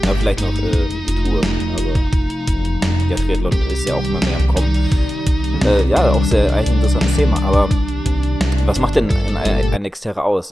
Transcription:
Already playing: analog synth pad A#2 A3 A#3 G4, lead electric guitar G4
0.03 analog synth bass G1, snare, closed hi-hat
0.21 closed hi-hat
0.38 analog synth bass G1, lead electric guitar D#4, closed hi-hat
0.56 closed hi-hat
0.73 analog synth bass F1, analog synth pad C3 F3 A3 F4, kick, closed hi-hat
0.91 closed hi-hat
1.08 analog synth bass F1, closed hi-hat
1.25 closed hi-hat
1.43 analog synth bass F1, snare, closed hi-hat
1.60 analog synth bass F1, closed hi-hat
1.78 analog synth bass F1, closed hi-hat
1.95 kick, closed hi-hat
2.13 analog synth bass F1, kick, closed hi-hat
2.30 closed hi-hat
2.47 analog synth bass F1, kick, closed hi-hat
2.65 closed hi-hat
2.82 analog synth bass F1, snare, closed hi-hat
3.00 closed hi-hat
3.17 analog synth bass F1, closed hi-hat
3.35 closed hi-hat
3.52 analog synth bass C2, analog synth pad D#3 G3 D5, lead electric guitar G4, kick, closed hi-hat
3.70 closed hi-hat
3.87 analog synth bass C2, closed hi-hat
4.05 closed hi-hat
4.22 analog synth bass C2, snare, closed hi-hat
4.39 analog synth bass C2, closed hi-hat
4.57 analog synth bass C2, lead electric guitar D#4, closed hi-hat
4.74 closed hi-hat
4.92 analog synth bass C2, kick, closed hi-hat
5.09 closed hi-hat
5.27 analog synth bass C2, kick, closed hi-hat
5.44 closed hi-hat
5.61 analog synth bass C2, snare, closed hi-hat
5.79 closed hi-hat
5.96 analog synth bass C2, lead electric guitar D4, closed hi-hat
6.14 closed hi-hat
6.31 analog synth bass C2, kick, closed hi-hat
6.49 closed hi-hat
6.66 analog synth bass C2, closed hi-hat
6.84 closed hi-hat
7.01 analog synth bass C2, snare, closed hi-hat
7.18 analog synth bass C2, closed hi-hat
7.36 analog synth bass C2, closed hi-hat
7.53 kick, closed hi-hat
7.71 analog synth bass C2, kick, closed hi-hat
7.88 closed hi-hat
8.06 analog synth bass C2, kick, closed hi-hat
8.23 closed hi-hat
8.40 analog synth bass C2, snare, closed hi-hat
8.58 closed hi-hat
8.75 analog synth bass G1, closed hi-hat
8.93 closed hi-hat
9.10 analog synth bass G1, analog synth pad A#2 A3 A#3 G4, synth arpeggio sound G3, lead electric guitar A4, kick, closed hi-hat
9.28 closed hi-hat
9.45 analog synth bass G1, synth arpeggio sound G3, closed hi-hat
9.63 closed hi-hat

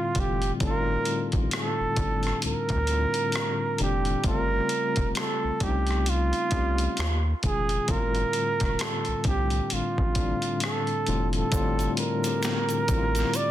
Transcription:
Already playing: tine electric piano A2 D3 G3 C4 E4 F4, flugelhorn F4
0.15 analog synth bass F1, tine electric piano A2 D3 G3 C4 F4, kick, closed hi-hat
0.20 flugelhorn G4
0.42 closed hi-hat
0.60 analog synth bass G1, tine electric piano A2 D3 G3 C4 D#4, kick, closed hi-hat
0.65 flugelhorn A#4
0.71 tine electric piano F4
1.05 closed hi-hat
1.32 analog synth bass A1, kick, closed hi-hat
1.51 flugelhorn A4, cross-stick, closed hi-hat
1.80 analog synth bass G1
1.96 analog synth bass G1, tine electric piano A2 D3 G3 C4 D4, kick, closed hi-hat
2.23 cross-stick, closed hi-hat
2.42 analog synth bass D2, closed hi-hat
2.47 flugelhorn A#4
2.69 analog synth bass D2, kick, closed hi-hat
2.87 tine electric piano A2 D3 G3 C4 F4, closed hi-hat
3.14 closed hi-hat
3.32 cross-stick, closed hi-hat
3.78 analog synth bass F1, tine electric piano A2 D3 G3 C4 D4, closed hi-hat
3.82 flugelhorn G4
4.05 closed hi-hat
4.24 analog synth bass G1, tine electric piano C#3 G3 A3 C4 F4, kick, closed hi-hat
4.28 flugelhorn A#4
4.69 closed hi-hat
4.96 analog synth bass F1, kick, closed hi-hat
5.15 flugelhorn A4, cross-stick, closed hi-hat
5.44 analog synth bass C2
5.60 analog synth bass C2, tine electric piano G3 A3 C4 C#4 D#4, flugelhorn G4, kick, closed hi-hat
5.87 cross-stick, closed hi-hat
6.06 flugelhorn F4, closed hi-hat
6.33 closed hi-hat
6.51 analog synth bass C2, tine electric piano G3 A3 C4 C#4 G4, kick, closed hi-hat
6.78 closed hi-hat
6.97 analog synth bass D#2, cross-stick, closed hi-hat
7.43 analog synth bass F1, tine electric piano A#2 D#3 G#3 C#4 F4, flugelhorn G#4, kick, closed hi-hat
7.69 closed hi-hat
7.88 analog synth bass G1, tine electric piano A2 D3 G3 C4 F4, flugelhorn A#4, kick, closed hi-hat
8.15 closed hi-hat
8.33 closed hi-hat
8.60 analog synth bass F1, kick, cross-stick, closed hi-hat
8.79 flugelhorn A4, cross-stick, closed hi-hat
9.05 analog synth bass C2, closed hi-hat
9.24 analog synth bass C2, tine electric piano A2 D3 G3 C4 D4, flugelhorn G4, kick, closed hi-hat
9.50 closed hi-hat
9.70 analog synth bass A1, flugelhorn F4, closed hi-hat
9.98 analog synth bass A1, kick
10.15 tine electric piano A2 D3 G3 C4 D4, kick, closed hi-hat
10.42 closed hi-hat
10.60 flugelhorn A4, cross-stick, closed hi-hat
10.87 closed hi-hat
11.06 analog synth bass F1, tine electric piano A2 D3 G3 C4 F4, closed hi-hat
11.33 flugelhorn A4, closed hi-hat
11.52 analog synth bass G1, tine electric piano A2 D3 G3 C4 F4, kick, closed hi-hat, shaker
11.79 closed hi-hat, shaker
11.97 flugelhorn A#4, closed hi-hat
12.24 tine electric piano A2 D3 G3 C4 G4, closed hi-hat, shaker
12.43 finger snap, snare, closed hi-hat, shaker
12.45 finger snap
12.69 closed hi-hat, shaker
12.88 analog synth bass A1, tine electric piano A2 D3 G3 C4 E4, kick, closed hi-hat, shaker
12.97 tine electric piano F4
13.15 snare, closed hi-hat, shaker
13.34 flugelhorn D5, closed hi-hat, shaker

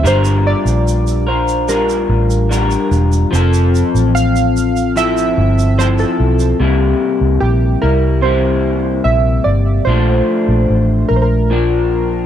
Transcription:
0.03 fingered electric bass G1, clean electric guitar G3 D4 F4 A#4, synth keys C5, shaker
0.25 shaker
0.47 synth keys D5
0.65 fingered electric bass A#1, shaker
0.88 shaker
1.07 shaker
1.27 clean electric guitar D4 F4 A#4, synth keys C5
1.48 shaker
1.68 clean electric guitar G3 D4 F4 A#4, synth keys A#4, shaker
1.89 shaker
2.09 fingered electric bass A1
2.30 shaker
2.49 clean electric guitar G3 D4 F4 A#4, shaker
2.71 shaker
2.91 fingered electric bass E1, shaker
3.12 shaker
3.31 fingered electric bass F1, clean electric guitar F3 C4, shaker
3.35 clean electric guitar A4
3.53 shaker
3.75 shaker
3.95 fingered electric bass A1, shaker
4.15 synth keys F5, shaker
4.36 shaker
4.57 shaker
4.77 shaker
4.96 clean electric guitar F3 C4 E4 A4, synth keys E5, shaker
5.18 shaker
5.38 fingered electric bass G1
5.59 shaker
5.78 clean electric guitar F3 C4 E4 A4, synth keys C5, shaker
5.98 synth keys A4, shaker
6.20 fingered electric bass B1
6.39 shaker
6.60 fingered electric bass C2, clean electric guitar C3 G3 A#3 E4
7.21 fingered electric bass C2
7.40 fingered electric bass A#1, synth keys G4
7.82 fingered electric bass C2, clean electric guitar G3 A#3 E4, synth keys A#4
8.21 clean electric guitar C3 G3 A#3, synth keys C5
8.26 clean electric guitar E4
9.04 fingered electric bass A#1, synth keys E5
9.44 fingered electric bass G1, synth keys D5
9.85 fingered electric bass A#1, clean electric guitar F3 A3, synth keys C5
9.90 clean electric guitar D4
10.48 fingered electric bass A#1
10.70 fingered electric bass A1
11.08 fingered electric bass A#1, synth keys A#4
11.16 synth keys C5
11.22 synth keys A#4
11.50 clean electric guitar A#2 F3 D4

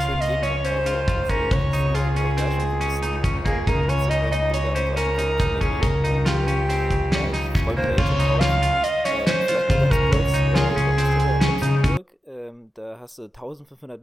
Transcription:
Already playing: fingered electric bass C#2, soprano saxophone F5
0.00 clean electric guitar F4, closed hi-hat
0.21 soprano saxophone D#5, closed hi-hat
0.43 clean electric guitar C#4, soprano saxophone C#5, closed hi-hat
0.65 clean electric guitar C#4, soprano saxophone C5, closed hi-hat
0.86 clean electric guitar F4, closed hi-hat
1.08 clean electric guitar F4, kick, closed hi-hat
1.29 clean electric guitar C#4, soprano saxophone A#4, kick, closed hi-hat
1.51 fingered electric bass C#2, soprano saxophone C#5, kick, closed hi-hat
1.73 clean electric guitar D#4, closed hi-hat
1.95 clean electric guitar F4, soprano saxophone G#4, closed hi-hat
2.16 clean electric guitar C#4, closed hi-hat
2.37 clean electric guitar C4, closed hi-hat
2.60 closed hi-hat
2.81 clean electric guitar C#4, closed hi-hat
3.02 clean electric guitar D#4, closed hi-hat
3.24 clean electric guitar C#4, kick, closed hi-hat
3.45 clean electric guitar A#3, soprano saxophone G#4, kick, closed hi-hat
3.67 fingered electric bass C#2, clean electric guitar D#4, soprano saxophone A#4, kick, closed hi-hat
3.89 clean electric guitar C#4, soprano saxophone C#5, closed hi-hat
4.10 clean electric guitar D#4, soprano saxophone D#5, closed hi-hat
4.32 clean electric guitar D#4, soprano saxophone D#5, closed hi-hat
4.54 soprano saxophone C#5, closed hi-hat
4.75 clean electric guitar C#4, soprano saxophone C5, closed hi-hat
4.96 clean electric guitar C#4, soprano saxophone A#4, closed hi-hat
5.18 clean electric guitar D#4, closed hi-hat
5.40 clean electric guitar D#4, kick, closed hi-hat
5.61 clean electric guitar C#4, soprano saxophone G#4, kick, closed hi-hat
5.82 fingered electric bass C#2, soprano saxophone A#4, kick, closed hi-hat
6.04 clean electric guitar D#4, closed hi-hat
6.25 clean electric guitar F4, soprano saxophone G4, snare, closed hi-hat
6.47 clean electric guitar C#4, closed hi-hat
6.69 clean electric guitar C4, closed hi-hat
6.91 kick, closed hi-hat
7.12 clean electric guitar C#4, snare, closed hi-hat
7.33 clean electric guitar D#4, snare, closed hi-hat
7.55 clean electric guitar C#4, kick, snare
7.70 mid tom
7.77 clean electric guitar A#3, soprano saxophone C5
7.84 floor tom
7.98 fingered electric bass C#2, clean electric guitar F4, soprano saxophone C#5, kick, crash
8.19 clean electric guitar D#4, closed hi-hat
8.40 clean electric guitar F4, soprano saxophone F5, snare, closed hi-hat
8.62 clean electric guitar F4, closed hi-hat
8.84 soprano saxophone D#5, closed hi-hat
9.05 clean electric guitar C#4, soprano saxophone C#5, snare, closed hi-hat
9.26 clean electric guitar C#4, soprano saxophone C5, snare, closed hi-hat
9.48 clean electric guitar F4, closed hi-hat
9.70 fingered electric bass C#3, clean electric guitar F4, kick, closed hi-hat
9.91 fingered electric bass C#2, clean electric guitar C#4, soprano saxophone A#4, kick, closed hi-hat
10.12 fingered electric bass C#2, soprano saxophone C#5, kick, closed hi-hat
10.34 clean electric guitar D#4, closed hi-hat
10.55 clean electric guitar F4, soprano saxophone G#4, snare, closed hi-hat
10.76 fingered electric bass C#2, clean electric guitar C#4, closed hi-hat
10.98 clean electric guitar C4, closed hi-hat
11.20 closed hi-hat
11.40 clean electric guitar C#4, snare, closed hi-hat
11.62 fingered electric bass C#3, clean electric guitar D#4, closed hi-hat
11.84 fingered electric bass C#2, clean electric guitar C#4, kick, closed hi-hat

